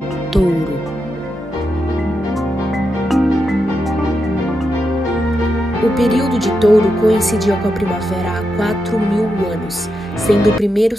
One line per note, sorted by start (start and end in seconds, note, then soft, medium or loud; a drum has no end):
0.00 1.28 D2 soft
0.00 1.48 D2 soft
0.00 0.28 C4 soft
0.00 1.27 F4 soft
0.00 1.32 A#4 soft
0.00 1.28 C5 soft
0.06 0.79 F3 soft
0.06 0.40 A#3 soft
0.06 0.65 F4 soft
0.42 0.79 C4 soft
0.42 1.02 A#4 soft
0.78 0.97 A3 medium
0.78 1.16 D4 soft
0.78 1.39 C5 soft
0.97 1.16 A#3 medium
1.14 1.34 C4 medium
1.14 1.53 F4 soft
1.14 1.53 A#4 soft
1.33 1.52 D4 medium
1.51 2.14 D#2 medium
1.51 3.63 D#2 medium
1.51 2.22 D#4 medium
1.51 1.60 F4 medium
1.51 2.19 G4 medium
1.51 1.62 G4 medium
1.51 1.61 A#4 soft
1.87 2.45 A#3 soft
1.87 1.97 F4 soft
1.87 1.95 G4 soft
1.87 1.97 A#4 soft
2.22 2.85 D#2 medium
2.22 2.94 C4 medium
2.22 2.59 F4 medium
2.22 2.80 F4 soft
2.22 2.32 F4 soft
2.22 2.31 G4 soft
2.22 2.32 A#4 soft
2.58 2.94 D#4 medium
2.58 2.66 F4 soft
2.58 2.67 G4 soft
2.58 3.16 G4 soft
2.58 2.67 A#4 soft
2.93 3.58 D#2 medium
2.93 3.50 A#3 medium
2.93 3.02 F4 soft
2.93 3.30 G4 medium
2.93 3.02 G4 soft
2.93 3.02 A#4 medium
2.93 3.53 A#4 soft
3.31 3.39 F4 soft
3.31 3.39 G4 medium
3.31 3.89 G4 soft
3.31 3.67 A4 medium
3.31 3.39 A#4 soft
3.66 4.29 D#2 medium
3.66 5.70 D#2 medium
3.66 4.36 D#4 medium
3.66 3.76 F4 medium
3.66 4.36 G4 medium
3.66 3.77 G4 medium
3.66 3.76 A#4 medium
4.03 4.58 A#3 soft
4.03 4.12 F4 soft
4.03 4.11 G4 medium
4.03 4.12 A#4 soft
4.36 4.97 D#2 medium
4.36 5.05 C4 medium
4.36 4.72 F4 medium
4.36 4.92 F4 soft
4.36 4.47 F4 medium
4.36 4.45 G4 medium
4.36 4.46 A#4 medium
4.71 4.82 F4 medium
4.71 4.79 G4 medium
4.71 5.05 G4 medium
4.71 5.26 G4 soft
4.71 4.82 A#4 medium
5.05 5.65 D#2 medium
5.05 5.74 A#3 medium
5.05 5.14 F4 medium
5.05 5.14 G4 medium
5.05 5.13 A#4 medium
5.05 5.74 A#4 medium
5.05 5.60 A#4 medium
5.39 5.49 F4 medium
5.39 5.74 G4 medium
5.39 5.48 G4 medium
5.39 5.47 A#4 medium
5.73 6.34 F2 medium
5.73 7.81 F2 medium
5.73 6.41 C4 medium
5.73 5.82 F4 medium
5.73 5.82 G4 medium
5.73 6.41 A4 medium
5.73 5.82 A4 medium
6.08 6.63 A3 medium
6.08 6.17 F4 medium
6.08 6.16 G4 medium
6.08 6.17 A4 medium
6.42 7.04 F2 medium
6.42 6.96 A3 medium
6.42 6.98 F4 medium
6.42 7.12 F4 medium
6.42 6.52 F4 medium
6.42 6.50 G4 medium
6.42 6.52 A4 medium
6.77 6.87 F4 medium
6.77 7.34 G4 medium
6.77 6.86 G4 medium
6.77 6.86 A4 medium
6.96 7.13 F3 medium
7.12 7.76 F2 medium
7.12 7.84 G3 medium
7.12 7.21 F4 medium
7.12 7.85 G4 medium
7.12 7.21 G4 medium
7.12 7.70 A4 medium
7.12 7.22 A4 medium
7.48 7.57 F4 medium
7.48 8.08 G4 soft
7.48 7.57 G4 medium
7.48 7.57 A4 medium
7.85 10.09 F2 medium
7.85 8.53 F2 medium
7.85 9.76 F3 medium
7.85 7.95 F4 medium
7.85 7.93 G4 medium
7.85 9.76 A4 medium
7.85 7.95 A4 medium
8.23 8.84 A3 soft
8.23 8.33 F4 soft
8.23 8.31 G4 soft
8.23 8.33 A4 soft
8.61 9.28 F2 medium
8.61 9.22 F4 soft
8.61 8.71 F4 soft
8.61 8.69 G4 soft
8.61 8.72 A4 soft
9.00 9.08 F4 soft
9.00 9.61 G4 soft
9.00 9.09 G4 soft
9.00 9.09 A4 soft
9.37 10.05 F2 medium
9.37 9.46 F4 soft
9.37 9.46 G4 soft
9.37 9.46 A4 soft
9.37 9.99 A4 soft
9.76 9.85 F4 soft
9.76 9.84 G4 soft
9.76 10.14 G4 soft
9.76 9.85 A4 soft
10.13 10.58 C2 medium
10.13 10.58 C3 medium
10.13 10.58 D#3 loud
10.13 10.47 C4 loud
10.13 10.58 D#4 medium
10.13 10.58 C5 medium
10.13 10.58 D#5 medium
10.13 tam-tam medium
10.49 10.58 A#3 loud
10.49 10.58 C4 medium